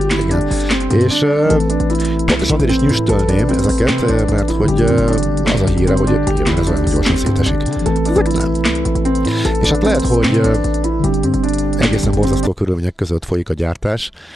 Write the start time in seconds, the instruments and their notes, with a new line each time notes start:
Already playing: 808-style bass G1, french horn section D3 C4 G4, tine electric piano D3 G3 C4 D4, grand piano G4
0.01 closed hi-hat
0.10 grand piano E4, snare, clap, closed hi-hat
0.21 closed hi-hat
0.31 grand piano D4, closed hi-hat
0.41 closed hi-hat
0.51 808-style bass G1, open hi-hat
0.60 closed hi-hat
0.70 grand piano C4, snare, clap, closed hi-hat
0.80 closed hi-hat
0.90 808-style bass G2, closed hi-hat
1.01 closed hi-hat
1.10 grand piano D4
1.46 tine electric piano E3 A3
1.50 808-style bass A1, french horn section C3 A4 B4, grand piano A4, tine electric piano B4, closed hi-hat
1.55 tine electric piano C4
1.60 closed hi-hat
1.70 grand piano D4, closed hi-hat
1.80 808-style bass A1, closed hi-hat
1.90 grand piano E4, closed hi-hat
1.95 closed hi-hat
2.00 closed hi-hat
2.05 closed hi-hat
2.19 closed hi-hat
2.29 808-style bass C2, snare, clap, closed hi-hat
2.39 closed hi-hat
2.49 808-style bass A1, closed hi-hat
2.59 808-style bass A1, closed hi-hat
2.69 grand piano C4, closed hi-hat
2.79 closed hi-hat
2.89 808-style bass A2, grand piano E4, closed hi-hat
3.09 808-style bass A1, grand piano A4, closed hi-hat
3.19 closed hi-hat
3.29 grand piano D4, closed hi-hat
3.39 closed hi-hat
3.49 grand piano C4, closed hi-hat
3.54 closed hi-hat
3.59 closed hi-hat
3.64 closed hi-hat
3.69 808-style bass A1, open hi-hat
3.78 closed hi-hat
3.88 808-style bass C3, grand piano C4, snare, clap, closed hi-hat
3.98 closed hi-hat
4.08 808-style bass A1, grand piano D4, closed hi-hat
4.19 closed hi-hat
4.28 808-style bass A1, closed hi-hat
4.38 closed hi-hat
4.48 grand piano E4, closed hi-hat
4.64 tine electric piano D3 G3
4.68 808-style bass G1, french horn section D3 C4 G4, tine electric piano C4, grand piano G4, closed hi-hat
4.73 tine electric piano D4
4.78 closed hi-hat
4.88 808-style bass G2, grand piano C4, closed hi-hat
4.98 808-style bass G1, closed hi-hat
5.08 grand piano D4, closed hi-hat
5.13 closed hi-hat
5.18 closed hi-hat
5.23 closed hi-hat
5.37 closed hi-hat
5.47 snare, clap, closed hi-hat
5.57 closed hi-hat
5.67 808-style bass G1, closed hi-hat
5.77 808-style bass G1, closed hi-hat
5.87 grand piano C4, closed hi-hat
5.97 closed hi-hat
6.07 grand piano D4, closed hi-hat
6.27 808-style bass G1, grand piano G4, closed hi-hat
6.37 closed hi-hat
6.46 grand piano E4, snare, clap, closed hi-hat
6.57 closed hi-hat
6.67 grand piano D4, closed hi-hat
6.77 closed hi-hat
6.87 808-style bass G1, open hi-hat
6.96 closed hi-hat
7.06 grand piano C4, snare, clap, closed hi-hat
7.16 closed hi-hat
7.26 808-style bass G2, closed hi-hat
7.36 closed hi-hat
7.46 808-style bass G1, grand piano D4, closed hi-hat
7.66 808-style bass D3, closed hi-hat
7.73 808-style bass G1, closed hi-hat
7.79 tine electric piano E3, closed hi-hat
7.85 808-style bass A1, french horn section C3 A4 B4, tine electric piano A3 B4, grand piano A4, closed hi-hat
7.91 tine electric piano C4
7.96 closed hi-hat
8.05 grand piano D4, closed hi-hat
8.16 808-style bass A1, closed hi-hat
8.26 grand piano E4, closed hi-hat
8.31 closed hi-hat
8.36 closed hi-hat
8.41 closed hi-hat
8.55 closed hi-hat
8.65 808-style bass C2, snare, clap, closed hi-hat
8.75 closed hi-hat
8.85 808-style bass A1, closed hi-hat
8.95 808-style bass A1, closed hi-hat
9.05 grand piano C4, closed hi-hat
9.15 closed hi-hat
9.25 808-style bass A2, grand piano E4, closed hi-hat
9.45 808-style bass A1, grand piano A4, closed hi-hat
9.55 closed hi-hat
9.64 grand piano D4, closed hi-hat
9.75 closed hi-hat
9.84 grand piano C4, closed hi-hat
9.90 closed hi-hat
9.95 closed hi-hat
10.00 closed hi-hat
10.04 808-style bass A1, open hi-hat
10.14 closed hi-hat
10.24 808-style bass C3, grand piano C4, snare, clap, closed hi-hat
10.34 closed hi-hat
10.44 808-style bass A1, grand piano D4, closed hi-hat
10.54 closed hi-hat
10.64 808-style bass A1, closed hi-hat
10.74 closed hi-hat
10.84 grand piano E4, closed hi-hat
11.00 tine electric piano D3 G3
11.04 808-style bass G1, french horn section D3 C4 G4, tine electric piano C4, grand piano G4, closed hi-hat
11.09 tine electric piano D4
11.14 closed hi-hat
11.23 808-style bass G2, grand piano C4, closed hi-hat
11.34 808-style bass G1, closed hi-hat
11.43 grand piano D4, closed hi-hat
11.49 closed hi-hat
11.53 closed hi-hat
11.58 closed hi-hat
11.73 closed hi-hat
11.83 snare, clap, closed hi-hat
11.93 closed hi-hat
12.03 808-style bass G1, closed hi-hat
12.13 808-style bass G1, closed hi-hat
12.23 grand piano C4, closed hi-hat
12.33 closed hi-hat
12.43 grand piano D4, closed hi-hat